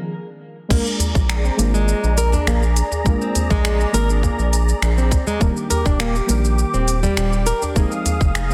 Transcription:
0.00 0.68 D#3 medium
0.00 0.72 F3 medium
0.00 0.69 G#3 medium
0.00 0.72 C4 medium
0.00 0.72 D#4 medium
0.00 0.72 G#4 loud
0.69 0.80 A#1 medium
0.69 1.54 G#3 medium
0.69 1.55 A#3 medium
0.69 0.85 A#3 medium
0.69 1.55 D4 medium
0.69 1.56 F4 medium
0.69 5.37 G#4 medium
0.69 5.37 D5 medium
0.69 5.37 A#5 medium
0.69 kick loud
0.69 crash loud
0.69 shaker soft
0.73 1.56 A#4 loud
0.86 shaker soft
1.00 open hi-hat medium
1.00 djembe bass medium
1.00 shaker medium
1.14 1.50 A#1 medium
1.14 kick loud
1.14 djembe tone medium
1.14 shaker soft
1.29 finger snap loud
1.29 shaker soft
1.45 1.73 C4 medium
1.45 shaker soft
1.57 1.94 G#1 loud
1.57 3.01 G#3 medium
1.57 3.02 A#3 medium
1.57 3.02 D4 medium
1.57 3.03 F4 medium
1.57 3.03 A#4 medium
1.57 open hi-hat medium
1.57 shaker medium
1.74 2.16 G#3 medium
1.74 shaker soft
1.88 shaker soft
2.04 2.38 A#1 loud
2.04 shaker soft
2.17 2.32 A#4 loud
2.17 open hi-hat medium
2.17 djembe slap medium
2.17 shaker medium
2.32 2.46 D4 medium
2.32 djembe slap medium
2.32 djembe tone medium
2.32 djembe bass loud
2.32 shaker soft
2.47 2.82 A#1 loud
2.47 2.62 A#3 medium
2.47 finger snap loud
2.47 shaker soft
2.63 shaker soft
2.76 open hi-hat medium
2.76 shaker medium
2.92 djembe tone medium
2.92 shaker soft
3.04 3.15 A#1 loud
3.04 3.90 G#3 medium
3.04 3.90 A#3 medium
3.04 3.91 D4 medium
3.04 3.91 F4 medium
3.04 kick loud
3.04 shaker soft
3.08 3.92 A#4 loud
3.21 3.49 C4 medium
3.21 shaker soft
3.35 open hi-hat medium
3.35 djembe bass medium
3.35 shaker medium
3.51 3.85 A#1 medium
3.51 3.93 G#3 loud
3.51 kick loud
3.51 djembe tone medium
3.51 shaker soft
3.65 finger snap loud
3.65 shaker soft
3.80 shaker soft
3.92 4.29 G#1 loud
3.92 5.37 G#3 medium
3.92 5.37 A#3 medium
3.92 5.38 D4 medium
3.92 5.38 F4 medium
3.92 4.09 A#4 loud
3.92 open hi-hat medium
3.92 shaker medium
3.96 5.39 A#4 medium
4.10 4.22 D4 medium
4.10 shaker soft
4.23 4.38 A#3 medium
4.23 kick medium
4.23 djembe tone medium
4.23 shaker soft
4.39 4.74 A#1 loud
4.39 shaker soft
4.53 open hi-hat medium
4.53 shaker medium
4.69 shaker soft
4.82 5.17 A#1 loud
4.82 finger snap loud
4.82 shaker soft
4.98 5.26 C4 medium
4.98 shaker soft
5.11 kick loud
5.11 open hi-hat medium
5.11 djembe slap soft
5.11 shaker medium
5.27 5.41 G#3 medium
5.27 djembe tone medium
5.27 shaker soft
5.39 5.50 D#1 medium
5.39 6.26 D#3 medium
5.39 6.25 G3 medium
5.39 6.25 A#3 medium
5.39 6.26 D4 medium
5.39 7.74 G4 medium
5.39 6.27 A#4 medium
5.39 7.74 D6 medium
5.39 kick loud
5.39 shaker soft
5.57 shaker soft
5.70 5.85 A#4 loud
5.70 open hi-hat medium
5.70 djembe bass medium
5.70 shaker medium
5.86 6.21 D#1 medium
5.86 5.99 D4 medium
5.86 kick loud
5.86 djembe tone medium
5.86 shaker soft
6.00 6.15 A#3 medium
6.00 finger snap loud
6.00 shaker soft
6.15 shaker soft
6.26 6.64 A#1 loud
6.26 7.73 D#3 medium
6.26 7.72 G3 medium
6.26 7.72 A#3 medium
6.26 7.73 D4 medium
6.26 open hi-hat medium
6.26 shaker medium
6.31 7.74 A#4 loud
6.45 shaker soft
6.59 shaker soft
6.74 7.09 D#1 loud
6.74 7.02 C4 medium
6.74 shaker soft
6.88 open hi-hat medium
6.88 djembe slap medium
6.88 shaker medium
7.03 7.45 G3 loud
7.03 djembe slap soft
7.03 djembe tone medium
7.03 djembe bass medium
7.03 shaker soft
7.17 7.53 D#1 loud
7.17 finger snap loud
7.17 shaker soft
7.33 shaker soft
7.47 7.61 A#4 loud
7.47 open hi-hat medium
7.47 shaker medium
7.62 7.75 D4 medium
7.62 djembe tone medium
7.62 shaker soft
7.74 7.85 F1 loud
7.74 8.54 F3 medium
7.74 8.54 G#3 medium
7.74 7.91 A#3 medium
7.74 8.54 C4 medium
7.74 8.54 D#4 medium
7.74 8.54 G#4 medium
7.74 8.54 G#4 loud
7.74 8.54 F5 medium
7.74 8.54 D#6 medium
7.74 kick loud
7.74 shaker soft
7.92 shaker soft
8.06 open hi-hat medium
8.06 djembe bass medium
8.06 shaker medium
8.21 8.54 F1 medium
8.21 kick loud
8.21 djembe tone medium
8.21 shaker soft
8.35 finger snap loud
8.35 shaker soft
8.50 8.54 C4 medium
8.50 shaker soft

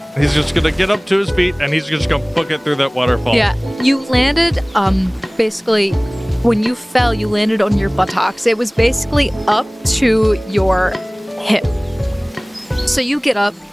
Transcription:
0.00 0.23 G#3 medium
0.00 0.23 A3 medium
0.00 0.23 C#4 medium
0.00 0.23 E4 medium
0.00 0.22 G#4 medium
0.00 0.13 E5 loud
0.00 0.18 G#5 medium
0.14 0.20 E5 medium
0.19 0.85 E1 loud
0.19 1.13 B3 loud
0.19 1.14 D4 loud
0.19 1.14 F#4 loud
0.19 1.15 G#4 loud
0.19 1.31 D5 medium
0.19 kick loud
0.19 closed hi-hat medium
0.58 kick medium
0.58 shaker soft
0.92 cross-stick loud
0.92 closed hi-hat medium
1.26 1.60 E1 medium
1.26 1.89 B3 medium
1.26 1.90 D4 soft
1.26 1.91 F#4 medium
1.26 1.91 G#4 medium
1.26 1.65 B4 medium
1.26 kick medium
1.26 shaker soft
1.64 2.01 C#5 medium
1.64 closed hi-hat medium
1.97 2.32 G#1 medium
1.97 2.92 B3 medium
1.97 2.92 D4 medium
1.97 2.93 F#4 medium
1.97 2.93 B4 medium
1.97 2.36 D5 medium
1.97 kick medium
1.97 shaker medium
2.35 2.72 B4 medium
2.35 cross-stick loud
2.35 closed hi-hat medium
2.71 4.10 F#4 medium
2.71 shaker soft
3.05 3.70 A1 loud
3.05 3.52 B3 medium
3.05 3.53 C#4 medium
3.05 3.54 E4 medium
3.05 3.54 G#4 loud
3.05 kick loud
3.05 closed hi-hat medium
3.43 kick medium
3.43 closed hi-hat soft
3.43 shaker soft
3.63 4.06 B3 medium
3.63 4.07 C#4 medium
3.63 4.07 E4 medium
3.63 4.08 A4 loud
3.78 cross-stick medium
3.78 closed hi-hat soft
4.13 4.46 G#1 medium
4.13 5.35 B3 medium
4.13 5.36 C#4 medium
4.13 5.36 E4 medium
4.13 5.37 G#4 medium
4.13 kick medium
4.13 cross-stick soft
4.13 shaker soft
4.51 kick medium
4.51 closed hi-hat medium
4.86 5.18 B1 medium
4.86 kick medium
4.86 closed hi-hat medium
4.86 shaker medium
5.22 cross-stick loud
5.22 closed hi-hat medium
5.58 shaker soft
5.90 6.56 B1 loud
5.90 6.85 C#4 loud
5.90 6.85 D4 medium
5.90 6.86 E4 medium
5.90 6.86 A4 loud
5.90 kick loud
5.90 closed hi-hat medium
6.29 kick medium
6.29 shaker soft
6.63 finger snap medium
6.63 cross-stick medium
6.63 closed hi-hat medium
6.99 7.31 A1 medium
6.99 7.61 C#4 medium
6.99 7.62 D4 medium
6.99 7.62 E4 medium
6.99 7.63 A4 medium
6.99 kick medium
6.99 shaker soft
7.39 closed hi-hat medium
7.69 8.03 C#2 medium
7.69 8.63 C#4 medium
7.69 8.64 D4 medium
7.69 8.64 E4 medium
7.69 8.65 A4 medium
7.69 kick medium
7.69 shaker medium
8.07 finger snap medium
8.07 cross-stick loud
8.07 closed hi-hat medium
8.44 shaker soft
8.77 9.41 F#1 loud
8.77 9.24 A3 medium
8.77 9.25 C#4 medium
8.77 9.25 E4 medium
8.77 9.26 G#4 medium
8.77 kick loud
8.77 closed hi-hat medium
9.14 kick medium
9.14 shaker soft
9.34 9.77 A3 medium
9.34 9.78 C#4 medium
9.34 9.78 E4 medium
9.34 9.79 G#4 medium
9.49 finger snap medium
9.49 cross-stick medium
9.49 closed hi-hat soft
9.84 10.17 E1 loud
9.84 11.06 A3 medium
9.84 11.07 C#4 medium
9.84 11.07 E4 medium
9.84 11.08 A4 medium
9.84 kick medium
9.84 cross-stick soft
9.84 shaker soft
10.21 10.42 E4 medium
10.21 10.42 C#5 medium
10.21 kick medium
10.21 closed hi-hat medium
10.43 10.77 C#4 medium
10.43 10.77 A4 medium
10.57 10.89 G#1 medium
10.57 kick medium
10.57 shaker medium
10.79 11.60 G#4 medium
10.92 11.29 E5 loud
10.92 finger snap medium
10.92 cross-stick loud
10.92 closed hi-hat medium
11.27 12.01 D5 loud
11.27 shaker soft
11.61 12.27 E1 loud
11.61 12.56 B3 medium
11.61 12.57 D4 medium
11.61 12.57 F#4 medium
11.61 12.58 G#4 loud
11.61 kick loud
11.61 closed hi-hat medium
11.99 12.73 C#5 loud
11.99 kick medium
11.99 shaker soft
12.35 finger snap medium
12.35 cross-stick loud
12.35 closed hi-hat medium
12.70 12.99 E1 loud
12.70 12.99 B3 medium
12.70 12.99 D4 medium
12.70 12.99 F#4 medium
12.70 12.99 B4 loud
12.70 12.99 B4 medium
12.70 kick medium
12.70 shaker soft

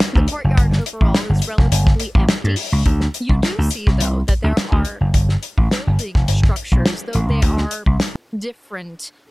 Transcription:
0.00 muted slap bass stroke soft
0.00 snare loud
0.00 closed hi-hat medium
0.15 0.25 D2 medium
0.15 kick medium
0.28 closed hi-hat medium
0.44 0.58 F#1 medium
0.57 0.78 G1 loud
0.57 kick loud
0.57 closed hi-hat medium
0.72 snare soft
0.86 closed hi-hat medium
1.01 1.11 A1 loud
1.01 kick medium
1.15 snare medium
1.15 closed hi-hat medium
1.30 1.39 G1 medium
1.42 closed hi-hat medium
1.58 1.68 F1 loud
1.58 kick loud
1.58 snare soft
1.71 1.92 G1 medium
1.71 closed hi-hat loud
1.87 kick loud
1.87 snare soft
2.00 closed hi-hat medium
2.15 2.25 A1 medium
2.15 kick loud
2.29 snare loud
2.29 closed hi-hat medium
2.44 2.54 G2 medium
2.56 open hi-hat medium
2.72 2.82 C#2 loud
2.86 3.07 D2 loud
2.86 kick medium
2.86 closed hi-hat medium
3.01 snare soft
3.14 closed hi-hat medium
3.29 3.39 C2 medium
3.29 kick medium
3.43 snare medium
3.43 closed hi-hat medium
3.59 3.68 D2 medium
3.71 closed hi-hat medium
3.87 3.96 C2 medium
3.87 kick medium
3.87 snare soft
4.00 4.21 C2 medium
4.00 closed hi-hat loud
4.28 kick medium
4.28 closed hi-hat medium
4.44 4.54 D2 medium
4.57 snare loud
4.57 closed hi-hat medium
4.72 4.82 D2 medium
4.72 kick medium
4.85 closed hi-hat medium
5.01 5.11 F#1 medium
5.14 5.35 G1 medium
5.14 kick medium
5.14 closed hi-hat medium
5.29 snare soft
5.43 closed hi-hat medium
5.58 5.67 A1 medium
5.58 kick medium
5.71 snare medium
5.71 closed hi-hat medium
5.87 5.97 G1 medium
5.99 closed hi-hat medium
6.15 6.25 F1 medium
6.15 kick medium
6.15 snare soft
6.28 6.49 G1 medium
6.28 closed hi-hat loud
6.43 kick loud
6.43 snare soft
6.56 closed hi-hat medium
6.72 6.82 B1 medium
6.72 kick medium
6.86 snare loud
6.86 closed hi-hat medium
7.13 7.26 A1 medium
7.13 closed hi-hat medium
7.30 7.39 C#2 medium
7.42 7.64 D2 medium
7.42 kick loud
7.42 closed hi-hat medium
7.57 snare soft
7.71 closed hi-hat medium
7.86 7.96 C2 medium
7.86 kick medium
8.00 snare medium
8.00 closed hi-hat medium

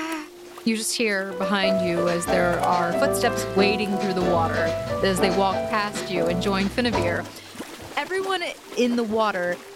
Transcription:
0.45 closed hi-hat soft
0.77 closed hi-hat medium
1.10 closed hi-hat medium
1.31 1.42 B4 medium
1.42 1.47 D5 medium
1.42 closed hi-hat medium
1.63 1.95 B4 medium
1.63 1.96 E5 medium
1.74 2.36 G1 medium
1.74 brush sweep soft
1.97 2.27 B4 medium
1.97 2.29 D5 medium
2.06 snare medium
2.06 hi-hat pedal medium
2.27 2.38 A3 medium
2.27 2.38 B3 medium
2.27 2.38 D4 medium
2.27 2.38 E4 medium
2.27 2.60 B4 medium
2.27 2.89 E5 medium
2.27 2.58 G5 medium
2.27 kick medium
2.27 ride medium
2.39 3.00 B1 medium
2.39 brush sweep soft
2.61 3.02 B4 medium
2.61 3.02 D5 medium
2.61 2.94 F#5 medium
2.71 snare soft
2.71 hi-hat pedal soft
2.91 3.33 G3 medium
2.91 3.33 B3 medium
2.91 3.34 C4 medium
2.91 3.24 E4 medium
2.91 3.04 E5 medium
3.03 3.65 A1 medium
3.03 3.24 G4 medium
3.03 3.26 D5 medium
3.03 brush sweep soft
3.26 3.55 E4 medium
3.26 3.66 G4 medium
3.26 3.59 C5 medium
3.36 snare medium
3.36 hi-hat pedal medium
3.56 3.67 F#3 medium
3.56 3.68 B3 medium
3.56 3.68 C4 medium
3.56 3.68 E4 medium
3.56 3.90 F#4 medium
3.56 3.91 B4 loud
3.56 snare soft
3.68 4.17 D2 medium
3.68 brush sweep soft
3.91 4.21 E4 medium
3.91 4.32 F#4 medium
3.91 4.23 B4 medium
4.00 snare medium
4.00 hi-hat pedal medium
4.20 4.63 A3 medium
4.20 4.63 B3 medium
4.20 4.63 D4 medium
4.20 4.64 E4 medium
4.20 4.55 B4 medium
4.20 muted upright bass stroke soft
4.20 kick medium
4.20 ride medium
4.25 4.56 D5 medium
4.32 4.73 G1 medium
4.32 brush sweep soft
4.53 4.87 B4 medium
4.53 4.86 E5 loud
4.53 snare soft
4.66 snare medium
4.66 hi-hat pedal medium
4.76 4.86 B1 medium
4.86 4.97 F#1 medium
4.86 5.19 B4 medium
4.86 5.21 D5 medium
4.86 snare soft
4.97 5.47 B1 medium
4.97 brush sweep soft
5.17 5.29 A3 medium
5.17 5.29 B3 medium
5.17 5.29 D4 medium
5.17 5.29 E4 medium
5.17 5.52 B4 medium
5.17 5.51 E5 medium
5.22 5.50 G5 medium
5.30 snare medium
5.30 hi-hat pedal medium
5.50 5.61 F#1 medium
5.50 6.58 B4 medium
5.50 6.57 E5 medium
5.50 6.58 G5 medium
5.50 snare soft
5.61 6.24 D2 medium
5.61 brush sweep soft
5.95 snare medium
5.95 hi-hat pedal medium
6.15 6.57 A3 medium
6.15 6.58 B3 medium
6.15 6.58 D4 soft
6.15 6.58 E4 medium
6.27 6.76 B1 medium
6.27 brush sweep soft
6.60 snare soft
6.60 hi-hat pedal soft
6.81 6.92 F#1 medium
6.92 7.11 G1 medium
6.92 7.11 A3 medium
6.92 7.10 B3 medium
6.92 7.11 D4 medium
6.92 7.11 E4 medium
6.92 7.13 B5 medium
6.92 kick medium
6.92 snare medium
6.92 crash medium

